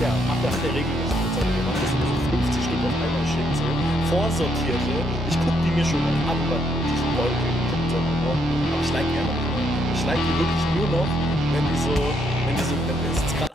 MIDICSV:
0, 0, Header, 1, 4, 480
1, 0, Start_track
1, 0, Key_signature, 2, "minor"
1, 0, Tempo, 603015
1, 1840, Time_signature, 4, 2, 24, 8
1, 10724, End_track
2, 0, Start_track
2, 0, Title_t, "Distorted electric guitar"
2, 0, Program_c, 0, 30
2, 0, Note_on_c, 0, 35, 104
2, 0, Note_on_c, 0, 47, 105
2, 390, Note_off_c, 0, 35, 0
2, 393, Note_off_c, 0, 47, 0
2, 399, Note_on_c, 0, 40, 87
2, 404, Note_on_c, 0, 52, 105
2, 872, Note_off_c, 0, 40, 0
2, 875, Note_off_c, 0, 52, 0
2, 877, Note_on_c, 0, 45, 97
2, 886, Note_on_c, 0, 57, 118
2, 1111, Note_off_c, 0, 45, 0
2, 1116, Note_off_c, 0, 57, 0
2, 1120, Note_on_c, 0, 42, 83
2, 1129, Note_on_c, 0, 54, 97
2, 1352, Note_off_c, 0, 42, 0
2, 1356, Note_on_c, 0, 38, 93
2, 1357, Note_off_c, 0, 54, 0
2, 1364, Note_on_c, 0, 50, 99
2, 1830, Note_off_c, 0, 38, 0
2, 1834, Note_off_c, 0, 50, 0
2, 1836, Note_on_c, 0, 35, 101
2, 1844, Note_on_c, 0, 47, 103
2, 2310, Note_off_c, 0, 35, 0
2, 2314, Note_off_c, 0, 47, 0
2, 2316, Note_on_c, 0, 40, 98
2, 2324, Note_on_c, 0, 52, 95
2, 2789, Note_off_c, 0, 40, 0
2, 2794, Note_off_c, 0, 52, 0
2, 2797, Note_on_c, 0, 38, 101
2, 2803, Note_on_c, 0, 50, 103
2, 3030, Note_off_c, 0, 38, 0
2, 3033, Note_off_c, 0, 50, 0
2, 3039, Note_on_c, 0, 40, 100
2, 3044, Note_on_c, 0, 52, 100
2, 3510, Note_off_c, 0, 40, 0
2, 3513, Note_off_c, 0, 52, 0
2, 3513, Note_on_c, 0, 38, 92
2, 3523, Note_on_c, 0, 50, 98
2, 3748, Note_off_c, 0, 38, 0
2, 3753, Note_off_c, 0, 50, 0
2, 3753, Note_on_c, 0, 35, 97
2, 3759, Note_on_c, 0, 47, 127
2, 4227, Note_off_c, 0, 35, 0
2, 4231, Note_off_c, 0, 47, 0
2, 4236, Note_on_c, 0, 40, 90
2, 4241, Note_on_c, 0, 52, 101
2, 4709, Note_off_c, 0, 40, 0
2, 4712, Note_off_c, 0, 52, 0
2, 4721, Note_on_c, 0, 38, 102
2, 4725, Note_on_c, 0, 50, 112
2, 4952, Note_off_c, 0, 38, 0
2, 4953, Note_off_c, 0, 50, 0
2, 4961, Note_on_c, 0, 40, 106
2, 4965, Note_on_c, 0, 52, 119
2, 5431, Note_off_c, 0, 40, 0
2, 5433, Note_off_c, 0, 52, 0
2, 5441, Note_on_c, 0, 38, 89
2, 5444, Note_on_c, 0, 50, 100
2, 5671, Note_off_c, 0, 38, 0
2, 5673, Note_off_c, 0, 50, 0
2, 5686, Note_on_c, 0, 35, 111
2, 5691, Note_on_c, 0, 47, 116
2, 6154, Note_off_c, 0, 35, 0
2, 6156, Note_off_c, 0, 47, 0
2, 6160, Note_on_c, 0, 40, 94
2, 6170, Note_on_c, 0, 52, 112
2, 6631, Note_off_c, 0, 40, 0
2, 6636, Note_off_c, 0, 52, 0
2, 6641, Note_on_c, 0, 38, 107
2, 6646, Note_on_c, 0, 50, 127
2, 6871, Note_off_c, 0, 38, 0
2, 6874, Note_off_c, 0, 50, 0
2, 6882, Note_on_c, 0, 40, 97
2, 6889, Note_on_c, 0, 52, 100
2, 7352, Note_off_c, 0, 40, 0
2, 7355, Note_off_c, 0, 52, 0
2, 7357, Note_on_c, 0, 38, 94
2, 7363, Note_on_c, 0, 50, 101
2, 7589, Note_off_c, 0, 38, 0
2, 7593, Note_off_c, 0, 50, 0
2, 7603, Note_on_c, 0, 35, 104
2, 7610, Note_on_c, 0, 47, 119
2, 8082, Note_off_c, 0, 35, 0
2, 8082, Note_on_c, 0, 40, 92
2, 8089, Note_off_c, 0, 47, 0
2, 8089, Note_on_c, 0, 52, 99
2, 8550, Note_off_c, 0, 40, 0
2, 8553, Note_on_c, 0, 38, 94
2, 8556, Note_off_c, 0, 52, 0
2, 8559, Note_on_c, 0, 50, 121
2, 8788, Note_off_c, 0, 38, 0
2, 8791, Note_off_c, 0, 50, 0
2, 8792, Note_on_c, 0, 40, 90
2, 8799, Note_on_c, 0, 52, 110
2, 9028, Note_off_c, 0, 40, 0
2, 9031, Note_off_c, 0, 52, 0
2, 9031, Note_on_c, 0, 38, 91
2, 9036, Note_on_c, 0, 50, 104
2, 9267, Note_off_c, 0, 38, 0
2, 9270, Note_off_c, 0, 50, 0
2, 9275, Note_on_c, 0, 40, 95
2, 9276, Note_on_c, 0, 52, 93
2, 9509, Note_off_c, 0, 40, 0
2, 9510, Note_off_c, 0, 52, 0
2, 9514, Note_on_c, 0, 35, 103
2, 9520, Note_on_c, 0, 47, 127
2, 9989, Note_off_c, 0, 35, 0
2, 9992, Note_off_c, 0, 47, 0
2, 9995, Note_on_c, 0, 40, 96
2, 9998, Note_on_c, 0, 52, 100
2, 10470, Note_off_c, 0, 40, 0
2, 10472, Note_off_c, 0, 52, 0
2, 10474, Note_on_c, 0, 38, 93
2, 10478, Note_on_c, 0, 50, 101
2, 10709, Note_off_c, 0, 38, 0
2, 10712, Note_off_c, 0, 50, 0
2, 10724, End_track
3, 0, Start_track
3, 0, Title_t, "Picked electric bass"
3, 0, Program_c, 1, 34
3, 0, Note_on_c, 1, 23, 102
3, 369, Note_off_c, 1, 23, 0
3, 391, Note_on_c, 1, 28, 98
3, 844, Note_off_c, 1, 28, 0
3, 885, Note_on_c, 1, 33, 101
3, 1106, Note_off_c, 1, 33, 0
3, 1124, Note_on_c, 1, 30, 85
3, 1345, Note_off_c, 1, 30, 0
3, 1360, Note_on_c, 1, 26, 87
3, 1807, Note_off_c, 1, 26, 0
3, 1836, Note_on_c, 1, 23, 105
3, 2285, Note_off_c, 1, 23, 0
3, 2309, Note_on_c, 1, 28, 92
3, 2761, Note_off_c, 1, 28, 0
3, 2792, Note_on_c, 1, 26, 101
3, 3018, Note_off_c, 1, 26, 0
3, 3021, Note_on_c, 1, 28, 89
3, 3477, Note_off_c, 1, 28, 0
3, 3510, Note_on_c, 1, 26, 93
3, 3736, Note_off_c, 1, 26, 0
3, 3750, Note_on_c, 1, 23, 96
3, 4201, Note_off_c, 1, 23, 0
3, 4237, Note_on_c, 1, 28, 92
3, 4685, Note_off_c, 1, 28, 0
3, 4719, Note_on_c, 1, 26, 108
3, 4941, Note_off_c, 1, 26, 0
3, 4959, Note_on_c, 1, 28, 91
3, 5405, Note_off_c, 1, 28, 0
3, 5434, Note_on_c, 1, 26, 101
3, 5658, Note_off_c, 1, 26, 0
3, 5667, Note_on_c, 1, 23, 107
3, 6120, Note_off_c, 1, 23, 0
3, 6156, Note_on_c, 1, 28, 94
3, 6604, Note_off_c, 1, 28, 0
3, 6629, Note_on_c, 1, 26, 102
3, 6855, Note_off_c, 1, 26, 0
3, 6871, Note_on_c, 1, 28, 90
3, 7322, Note_off_c, 1, 28, 0
3, 7345, Note_on_c, 1, 26, 86
3, 7574, Note_off_c, 1, 26, 0
3, 7598, Note_on_c, 1, 23, 112
3, 8045, Note_off_c, 1, 23, 0
3, 8076, Note_on_c, 1, 28, 94
3, 8525, Note_off_c, 1, 28, 0
3, 8563, Note_on_c, 1, 26, 92
3, 8784, Note_off_c, 1, 26, 0
3, 8802, Note_on_c, 1, 28, 92
3, 9023, Note_off_c, 1, 28, 0
3, 9042, Note_on_c, 1, 26, 86
3, 9263, Note_off_c, 1, 26, 0
3, 9278, Note_on_c, 1, 28, 92
3, 9501, Note_off_c, 1, 28, 0
3, 9516, Note_on_c, 1, 23, 100
3, 9966, Note_off_c, 1, 23, 0
3, 9997, Note_on_c, 1, 28, 101
3, 10446, Note_off_c, 1, 28, 0
3, 10482, Note_on_c, 1, 26, 100
3, 10704, Note_off_c, 1, 26, 0
3, 10724, End_track
4, 0, Start_track
4, 0, Title_t, "Drums"
4, 405, Note_on_c, 9, 46, 61
4, 425, Note_on_c, 9, 38, 122
4, 484, Note_off_c, 9, 46, 0
4, 505, Note_off_c, 9, 38, 0
4, 883, Note_on_c, 9, 36, 110
4, 883, Note_on_c, 9, 46, 68
4, 962, Note_off_c, 9, 46, 0
4, 963, Note_off_c, 9, 36, 0
4, 1125, Note_on_c, 9, 36, 109
4, 1205, Note_off_c, 9, 36, 0
4, 1387, Note_on_c, 9, 38, 64
4, 1467, Note_off_c, 9, 38, 0
4, 1485, Note_on_c, 9, 48, 73
4, 1565, Note_off_c, 9, 48, 0
4, 1603, Note_on_c, 9, 45, 87
4, 1683, Note_off_c, 9, 45, 0
4, 1726, Note_on_c, 9, 43, 97
4, 1805, Note_off_c, 9, 43, 0
4, 9521, Note_on_c, 9, 36, 102
4, 9522, Note_on_c, 9, 49, 107
4, 9601, Note_off_c, 9, 36, 0
4, 9602, Note_off_c, 9, 49, 0
4, 10002, Note_on_c, 9, 46, 69
4, 10022, Note_on_c, 9, 38, 114
4, 10081, Note_off_c, 9, 46, 0
4, 10102, Note_off_c, 9, 38, 0
4, 10482, Note_on_c, 9, 36, 110
4, 10484, Note_on_c, 9, 46, 66
4, 10561, Note_off_c, 9, 36, 0
4, 10564, Note_off_c, 9, 46, 0
4, 10724, End_track
0, 0, End_of_file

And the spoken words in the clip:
er, macht er, hat er regelmäßig eine Zeit lang gemacht, dass er mir so 50 Stück auf einmal schickt, so. Vorsortierte. Ich guck die mir schon auch an, weil die sind Gold, Junge, ich habe denselben Humor, aber ich like die einfach nicht mehr. Ich like die wirklich nur noch, wenn die so, wenn die so, wenn es ist jetzt gerade